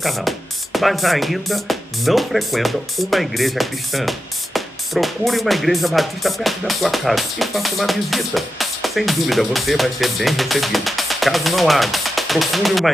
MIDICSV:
0, 0, Header, 1, 2, 480
1, 0, Start_track
1, 0, Tempo, 476190
1, 753, Time_signature, 4, 2, 24, 8
1, 12895, End_track
2, 0, Start_track
2, 0, Title_t, "Drums"
2, 32, Note_on_c, 9, 46, 100
2, 132, Note_off_c, 9, 46, 0
2, 152, Note_on_c, 9, 42, 49
2, 252, Note_off_c, 9, 42, 0
2, 271, Note_on_c, 9, 38, 49
2, 271, Note_on_c, 9, 42, 76
2, 273, Note_on_c, 9, 36, 112
2, 372, Note_off_c, 9, 38, 0
2, 372, Note_off_c, 9, 42, 0
2, 373, Note_off_c, 9, 36, 0
2, 512, Note_on_c, 9, 46, 96
2, 613, Note_off_c, 9, 46, 0
2, 632, Note_on_c, 9, 42, 51
2, 733, Note_off_c, 9, 42, 0
2, 753, Note_on_c, 9, 36, 117
2, 753, Note_on_c, 9, 38, 50
2, 753, Note_on_c, 9, 42, 75
2, 853, Note_off_c, 9, 36, 0
2, 853, Note_off_c, 9, 38, 0
2, 853, Note_off_c, 9, 42, 0
2, 992, Note_on_c, 9, 46, 107
2, 1093, Note_off_c, 9, 46, 0
2, 1112, Note_on_c, 9, 42, 51
2, 1213, Note_off_c, 9, 42, 0
2, 1232, Note_on_c, 9, 36, 116
2, 1232, Note_on_c, 9, 38, 51
2, 1232, Note_on_c, 9, 42, 75
2, 1333, Note_off_c, 9, 36, 0
2, 1333, Note_off_c, 9, 38, 0
2, 1333, Note_off_c, 9, 42, 0
2, 1472, Note_on_c, 9, 46, 102
2, 1573, Note_off_c, 9, 46, 0
2, 1593, Note_on_c, 9, 42, 50
2, 1694, Note_off_c, 9, 42, 0
2, 1712, Note_on_c, 9, 36, 122
2, 1713, Note_on_c, 9, 38, 52
2, 1713, Note_on_c, 9, 42, 76
2, 1813, Note_off_c, 9, 36, 0
2, 1813, Note_off_c, 9, 38, 0
2, 1813, Note_off_c, 9, 42, 0
2, 1952, Note_on_c, 9, 46, 105
2, 2053, Note_off_c, 9, 46, 0
2, 2072, Note_on_c, 9, 42, 50
2, 2173, Note_off_c, 9, 42, 0
2, 2192, Note_on_c, 9, 36, 117
2, 2192, Note_on_c, 9, 38, 55
2, 2192, Note_on_c, 9, 42, 76
2, 2293, Note_off_c, 9, 36, 0
2, 2293, Note_off_c, 9, 38, 0
2, 2293, Note_off_c, 9, 42, 0
2, 2432, Note_on_c, 9, 46, 104
2, 2533, Note_off_c, 9, 46, 0
2, 2552, Note_on_c, 9, 42, 48
2, 2653, Note_off_c, 9, 42, 0
2, 2671, Note_on_c, 9, 38, 55
2, 2671, Note_on_c, 9, 42, 72
2, 2672, Note_on_c, 9, 36, 117
2, 2772, Note_off_c, 9, 38, 0
2, 2772, Note_off_c, 9, 42, 0
2, 2773, Note_off_c, 9, 36, 0
2, 2912, Note_on_c, 9, 46, 106
2, 3013, Note_off_c, 9, 46, 0
2, 3033, Note_on_c, 9, 42, 49
2, 3133, Note_off_c, 9, 42, 0
2, 3152, Note_on_c, 9, 36, 119
2, 3152, Note_on_c, 9, 38, 57
2, 3152, Note_on_c, 9, 42, 72
2, 3253, Note_off_c, 9, 36, 0
2, 3253, Note_off_c, 9, 38, 0
2, 3253, Note_off_c, 9, 42, 0
2, 3392, Note_on_c, 9, 46, 107
2, 3493, Note_off_c, 9, 46, 0
2, 3512, Note_on_c, 9, 42, 50
2, 3613, Note_off_c, 9, 42, 0
2, 3632, Note_on_c, 9, 36, 120
2, 3632, Note_on_c, 9, 38, 60
2, 3632, Note_on_c, 9, 42, 72
2, 3732, Note_off_c, 9, 38, 0
2, 3732, Note_off_c, 9, 42, 0
2, 3733, Note_off_c, 9, 36, 0
2, 3752, Note_on_c, 9, 46, 61
2, 3852, Note_off_c, 9, 46, 0
2, 3871, Note_on_c, 9, 46, 104
2, 3972, Note_off_c, 9, 46, 0
2, 3991, Note_on_c, 9, 42, 49
2, 4092, Note_off_c, 9, 42, 0
2, 4111, Note_on_c, 9, 38, 62
2, 4111, Note_on_c, 9, 42, 72
2, 4112, Note_on_c, 9, 36, 119
2, 4212, Note_off_c, 9, 38, 0
2, 4212, Note_off_c, 9, 42, 0
2, 4213, Note_off_c, 9, 36, 0
2, 4351, Note_on_c, 9, 46, 106
2, 4452, Note_off_c, 9, 46, 0
2, 4472, Note_on_c, 9, 42, 47
2, 4573, Note_off_c, 9, 42, 0
2, 4591, Note_on_c, 9, 38, 61
2, 4591, Note_on_c, 9, 42, 72
2, 4592, Note_on_c, 9, 36, 115
2, 4692, Note_off_c, 9, 38, 0
2, 4692, Note_off_c, 9, 42, 0
2, 4693, Note_off_c, 9, 36, 0
2, 4831, Note_on_c, 9, 46, 106
2, 4932, Note_off_c, 9, 46, 0
2, 4951, Note_on_c, 9, 42, 49
2, 5052, Note_off_c, 9, 42, 0
2, 5072, Note_on_c, 9, 36, 115
2, 5072, Note_on_c, 9, 38, 64
2, 5072, Note_on_c, 9, 42, 73
2, 5172, Note_off_c, 9, 38, 0
2, 5172, Note_off_c, 9, 42, 0
2, 5173, Note_off_c, 9, 36, 0
2, 5311, Note_on_c, 9, 46, 107
2, 5412, Note_off_c, 9, 46, 0
2, 5432, Note_on_c, 9, 42, 50
2, 5533, Note_off_c, 9, 42, 0
2, 5552, Note_on_c, 9, 36, 119
2, 5552, Note_on_c, 9, 38, 69
2, 5552, Note_on_c, 9, 42, 71
2, 5653, Note_off_c, 9, 36, 0
2, 5653, Note_off_c, 9, 38, 0
2, 5653, Note_off_c, 9, 42, 0
2, 5792, Note_on_c, 9, 46, 104
2, 5893, Note_off_c, 9, 46, 0
2, 5912, Note_on_c, 9, 42, 46
2, 6013, Note_off_c, 9, 42, 0
2, 6031, Note_on_c, 9, 38, 71
2, 6031, Note_on_c, 9, 42, 72
2, 6032, Note_on_c, 9, 36, 118
2, 6132, Note_off_c, 9, 38, 0
2, 6132, Note_off_c, 9, 42, 0
2, 6133, Note_off_c, 9, 36, 0
2, 6152, Note_on_c, 9, 42, 34
2, 6252, Note_off_c, 9, 42, 0
2, 6272, Note_on_c, 9, 46, 108
2, 6373, Note_off_c, 9, 46, 0
2, 6392, Note_on_c, 9, 42, 47
2, 6493, Note_off_c, 9, 42, 0
2, 6512, Note_on_c, 9, 36, 118
2, 6512, Note_on_c, 9, 38, 73
2, 6512, Note_on_c, 9, 42, 74
2, 6517, Note_on_c, 9, 54, 43
2, 6612, Note_off_c, 9, 38, 0
2, 6612, Note_off_c, 9, 42, 0
2, 6613, Note_off_c, 9, 36, 0
2, 6618, Note_off_c, 9, 54, 0
2, 6752, Note_on_c, 9, 38, 74
2, 6752, Note_on_c, 9, 46, 104
2, 6757, Note_on_c, 9, 54, 78
2, 6853, Note_off_c, 9, 38, 0
2, 6853, Note_off_c, 9, 46, 0
2, 6858, Note_off_c, 9, 54, 0
2, 6873, Note_on_c, 9, 42, 50
2, 6878, Note_on_c, 9, 54, 33
2, 6973, Note_off_c, 9, 42, 0
2, 6979, Note_off_c, 9, 54, 0
2, 6992, Note_on_c, 9, 36, 117
2, 6992, Note_on_c, 9, 38, 75
2, 6992, Note_on_c, 9, 42, 71
2, 6998, Note_on_c, 9, 54, 43
2, 7093, Note_off_c, 9, 36, 0
2, 7093, Note_off_c, 9, 38, 0
2, 7093, Note_off_c, 9, 42, 0
2, 7098, Note_off_c, 9, 54, 0
2, 7232, Note_on_c, 9, 38, 73
2, 7232, Note_on_c, 9, 46, 102
2, 7237, Note_on_c, 9, 54, 77
2, 7333, Note_off_c, 9, 38, 0
2, 7333, Note_off_c, 9, 46, 0
2, 7338, Note_off_c, 9, 54, 0
2, 7352, Note_on_c, 9, 42, 49
2, 7357, Note_on_c, 9, 54, 33
2, 7453, Note_off_c, 9, 42, 0
2, 7458, Note_off_c, 9, 54, 0
2, 7472, Note_on_c, 9, 36, 117
2, 7472, Note_on_c, 9, 38, 74
2, 7472, Note_on_c, 9, 42, 72
2, 7477, Note_on_c, 9, 54, 43
2, 7573, Note_off_c, 9, 36, 0
2, 7573, Note_off_c, 9, 38, 0
2, 7573, Note_off_c, 9, 42, 0
2, 7578, Note_off_c, 9, 54, 0
2, 7592, Note_on_c, 9, 46, 58
2, 7598, Note_on_c, 9, 54, 30
2, 7693, Note_off_c, 9, 46, 0
2, 7698, Note_off_c, 9, 54, 0
2, 7712, Note_on_c, 9, 38, 78
2, 7712, Note_on_c, 9, 46, 104
2, 7717, Note_on_c, 9, 54, 78
2, 7812, Note_off_c, 9, 38, 0
2, 7812, Note_off_c, 9, 46, 0
2, 7818, Note_off_c, 9, 54, 0
2, 7832, Note_on_c, 9, 42, 49
2, 7837, Note_on_c, 9, 54, 33
2, 7933, Note_off_c, 9, 42, 0
2, 7938, Note_off_c, 9, 54, 0
2, 7952, Note_on_c, 9, 36, 117
2, 7952, Note_on_c, 9, 38, 77
2, 7952, Note_on_c, 9, 42, 74
2, 7957, Note_on_c, 9, 54, 44
2, 8053, Note_off_c, 9, 36, 0
2, 8053, Note_off_c, 9, 38, 0
2, 8053, Note_off_c, 9, 42, 0
2, 8058, Note_off_c, 9, 54, 0
2, 8077, Note_on_c, 9, 54, 31
2, 8178, Note_off_c, 9, 54, 0
2, 8192, Note_on_c, 9, 38, 80
2, 8192, Note_on_c, 9, 46, 105
2, 8197, Note_on_c, 9, 54, 78
2, 8293, Note_off_c, 9, 38, 0
2, 8293, Note_off_c, 9, 46, 0
2, 8298, Note_off_c, 9, 54, 0
2, 8313, Note_on_c, 9, 42, 49
2, 8318, Note_on_c, 9, 54, 33
2, 8414, Note_off_c, 9, 42, 0
2, 8419, Note_off_c, 9, 54, 0
2, 8432, Note_on_c, 9, 36, 114
2, 8433, Note_on_c, 9, 38, 79
2, 8433, Note_on_c, 9, 42, 76
2, 8439, Note_on_c, 9, 54, 45
2, 8533, Note_off_c, 9, 36, 0
2, 8534, Note_off_c, 9, 38, 0
2, 8534, Note_off_c, 9, 42, 0
2, 8539, Note_off_c, 9, 54, 0
2, 8673, Note_on_c, 9, 38, 85
2, 8673, Note_on_c, 9, 46, 102
2, 8679, Note_on_c, 9, 54, 79
2, 8774, Note_off_c, 9, 38, 0
2, 8774, Note_off_c, 9, 46, 0
2, 8779, Note_off_c, 9, 54, 0
2, 8793, Note_on_c, 9, 42, 51
2, 8799, Note_on_c, 9, 54, 34
2, 8894, Note_off_c, 9, 42, 0
2, 8900, Note_off_c, 9, 54, 0
2, 8913, Note_on_c, 9, 36, 112
2, 8914, Note_on_c, 9, 38, 81
2, 8914, Note_on_c, 9, 42, 77
2, 8919, Note_on_c, 9, 54, 45
2, 9013, Note_off_c, 9, 36, 0
2, 9014, Note_off_c, 9, 38, 0
2, 9014, Note_off_c, 9, 42, 0
2, 9020, Note_off_c, 9, 54, 0
2, 9154, Note_on_c, 9, 38, 85
2, 9154, Note_on_c, 9, 46, 99
2, 9159, Note_on_c, 9, 54, 81
2, 9254, Note_off_c, 9, 38, 0
2, 9254, Note_off_c, 9, 46, 0
2, 9260, Note_off_c, 9, 54, 0
2, 9273, Note_on_c, 9, 42, 51
2, 9279, Note_on_c, 9, 54, 35
2, 9374, Note_off_c, 9, 42, 0
2, 9380, Note_off_c, 9, 54, 0
2, 9393, Note_on_c, 9, 36, 115
2, 9393, Note_on_c, 9, 38, 84
2, 9393, Note_on_c, 9, 42, 76
2, 9399, Note_on_c, 9, 54, 44
2, 9493, Note_off_c, 9, 36, 0
2, 9494, Note_off_c, 9, 38, 0
2, 9494, Note_off_c, 9, 42, 0
2, 9499, Note_off_c, 9, 54, 0
2, 9518, Note_on_c, 9, 54, 32
2, 9619, Note_off_c, 9, 54, 0
2, 9632, Note_on_c, 9, 38, 86
2, 9632, Note_on_c, 9, 46, 101
2, 9638, Note_on_c, 9, 54, 81
2, 9733, Note_off_c, 9, 38, 0
2, 9733, Note_off_c, 9, 46, 0
2, 9739, Note_off_c, 9, 54, 0
2, 9752, Note_on_c, 9, 42, 49
2, 9758, Note_on_c, 9, 54, 33
2, 9853, Note_off_c, 9, 42, 0
2, 9859, Note_off_c, 9, 54, 0
2, 9872, Note_on_c, 9, 36, 111
2, 9872, Note_on_c, 9, 38, 89
2, 9872, Note_on_c, 9, 42, 80
2, 9878, Note_on_c, 9, 54, 48
2, 9973, Note_off_c, 9, 36, 0
2, 9973, Note_off_c, 9, 38, 0
2, 9973, Note_off_c, 9, 42, 0
2, 9979, Note_off_c, 9, 54, 0
2, 9998, Note_on_c, 9, 54, 32
2, 10099, Note_off_c, 9, 54, 0
2, 10112, Note_on_c, 9, 38, 89
2, 10112, Note_on_c, 9, 46, 102
2, 10118, Note_on_c, 9, 54, 79
2, 10213, Note_off_c, 9, 38, 0
2, 10213, Note_off_c, 9, 46, 0
2, 10219, Note_off_c, 9, 54, 0
2, 10233, Note_on_c, 9, 42, 51
2, 10238, Note_on_c, 9, 54, 33
2, 10333, Note_off_c, 9, 42, 0
2, 10339, Note_off_c, 9, 54, 0
2, 10352, Note_on_c, 9, 36, 111
2, 10352, Note_on_c, 9, 38, 92
2, 10352, Note_on_c, 9, 42, 80
2, 10358, Note_on_c, 9, 54, 47
2, 10453, Note_off_c, 9, 36, 0
2, 10453, Note_off_c, 9, 38, 0
2, 10453, Note_off_c, 9, 42, 0
2, 10459, Note_off_c, 9, 54, 0
2, 10472, Note_on_c, 9, 38, 80
2, 10573, Note_off_c, 9, 38, 0
2, 10592, Note_on_c, 9, 38, 93
2, 10592, Note_on_c, 9, 46, 105
2, 10598, Note_on_c, 9, 54, 84
2, 10693, Note_off_c, 9, 38, 0
2, 10693, Note_off_c, 9, 46, 0
2, 10699, Note_off_c, 9, 54, 0
2, 10712, Note_on_c, 9, 38, 80
2, 10712, Note_on_c, 9, 42, 54
2, 10717, Note_on_c, 9, 54, 36
2, 10813, Note_off_c, 9, 38, 0
2, 10813, Note_off_c, 9, 42, 0
2, 10818, Note_off_c, 9, 54, 0
2, 10831, Note_on_c, 9, 38, 92
2, 10831, Note_on_c, 9, 42, 80
2, 10832, Note_on_c, 9, 36, 114
2, 10837, Note_on_c, 9, 54, 47
2, 10932, Note_off_c, 9, 38, 0
2, 10932, Note_off_c, 9, 42, 0
2, 10933, Note_off_c, 9, 36, 0
2, 10938, Note_off_c, 9, 54, 0
2, 10951, Note_on_c, 9, 38, 83
2, 11052, Note_off_c, 9, 38, 0
2, 11072, Note_on_c, 9, 38, 94
2, 11072, Note_on_c, 9, 46, 100
2, 11077, Note_on_c, 9, 54, 82
2, 11172, Note_off_c, 9, 38, 0
2, 11172, Note_off_c, 9, 46, 0
2, 11178, Note_off_c, 9, 54, 0
2, 11192, Note_on_c, 9, 38, 81
2, 11192, Note_on_c, 9, 42, 55
2, 11197, Note_on_c, 9, 54, 35
2, 11292, Note_off_c, 9, 38, 0
2, 11292, Note_off_c, 9, 42, 0
2, 11298, Note_off_c, 9, 54, 0
2, 11312, Note_on_c, 9, 36, 119
2, 11312, Note_on_c, 9, 38, 92
2, 11312, Note_on_c, 9, 42, 82
2, 11318, Note_on_c, 9, 54, 48
2, 11413, Note_off_c, 9, 36, 0
2, 11413, Note_off_c, 9, 38, 0
2, 11413, Note_off_c, 9, 42, 0
2, 11419, Note_off_c, 9, 54, 0
2, 11432, Note_on_c, 9, 38, 84
2, 11432, Note_on_c, 9, 46, 57
2, 11438, Note_on_c, 9, 54, 32
2, 11533, Note_off_c, 9, 38, 0
2, 11533, Note_off_c, 9, 46, 0
2, 11539, Note_off_c, 9, 54, 0
2, 11552, Note_on_c, 9, 38, 97
2, 11552, Note_on_c, 9, 46, 99
2, 11558, Note_on_c, 9, 54, 82
2, 11653, Note_off_c, 9, 38, 0
2, 11653, Note_off_c, 9, 46, 0
2, 11658, Note_off_c, 9, 54, 0
2, 11672, Note_on_c, 9, 38, 85
2, 11672, Note_on_c, 9, 42, 52
2, 11678, Note_on_c, 9, 54, 35
2, 11773, Note_off_c, 9, 38, 0
2, 11773, Note_off_c, 9, 42, 0
2, 11778, Note_off_c, 9, 54, 0
2, 11793, Note_on_c, 9, 36, 114
2, 11793, Note_on_c, 9, 38, 100
2, 11793, Note_on_c, 9, 42, 84
2, 11798, Note_on_c, 9, 54, 47
2, 11893, Note_off_c, 9, 36, 0
2, 11894, Note_off_c, 9, 38, 0
2, 11894, Note_off_c, 9, 42, 0
2, 11899, Note_off_c, 9, 54, 0
2, 11913, Note_on_c, 9, 38, 86
2, 11918, Note_on_c, 9, 54, 32
2, 12013, Note_off_c, 9, 38, 0
2, 12019, Note_off_c, 9, 54, 0
2, 12033, Note_on_c, 9, 38, 99
2, 12033, Note_on_c, 9, 46, 101
2, 12038, Note_on_c, 9, 54, 82
2, 12134, Note_off_c, 9, 38, 0
2, 12134, Note_off_c, 9, 46, 0
2, 12139, Note_off_c, 9, 54, 0
2, 12153, Note_on_c, 9, 38, 86
2, 12153, Note_on_c, 9, 42, 54
2, 12158, Note_on_c, 9, 54, 35
2, 12254, Note_off_c, 9, 38, 0
2, 12254, Note_off_c, 9, 42, 0
2, 12259, Note_off_c, 9, 54, 0
2, 12273, Note_on_c, 9, 36, 116
2, 12273, Note_on_c, 9, 38, 103
2, 12273, Note_on_c, 9, 42, 84
2, 12278, Note_on_c, 9, 54, 47
2, 12373, Note_off_c, 9, 36, 0
2, 12374, Note_off_c, 9, 38, 0
2, 12374, Note_off_c, 9, 42, 0
2, 12379, Note_off_c, 9, 54, 0
2, 12394, Note_on_c, 9, 38, 90
2, 12399, Note_on_c, 9, 54, 33
2, 12494, Note_off_c, 9, 38, 0
2, 12500, Note_off_c, 9, 54, 0
2, 12513, Note_on_c, 9, 38, 104
2, 12513, Note_on_c, 9, 46, 104
2, 12518, Note_on_c, 9, 54, 83
2, 12614, Note_off_c, 9, 38, 0
2, 12614, Note_off_c, 9, 46, 0
2, 12619, Note_off_c, 9, 54, 0
2, 12633, Note_on_c, 9, 38, 92
2, 12633, Note_on_c, 9, 42, 56
2, 12638, Note_on_c, 9, 54, 35
2, 12734, Note_off_c, 9, 38, 0
2, 12734, Note_off_c, 9, 42, 0
2, 12739, Note_off_c, 9, 54, 0
2, 12753, Note_on_c, 9, 36, 118
2, 12753, Note_on_c, 9, 38, 103
2, 12753, Note_on_c, 9, 42, 83
2, 12758, Note_on_c, 9, 54, 46
2, 12853, Note_off_c, 9, 36, 0
2, 12854, Note_off_c, 9, 38, 0
2, 12854, Note_off_c, 9, 42, 0
2, 12859, Note_off_c, 9, 54, 0
2, 12895, End_track
0, 0, End_of_file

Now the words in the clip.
canal, mas ainda não frequentam uma igreja cristã. Procure uma igreja batista perto da sua casa e faça uma visita. Sem dúvida você vai ser bem recebido. Caso não haja, procure uma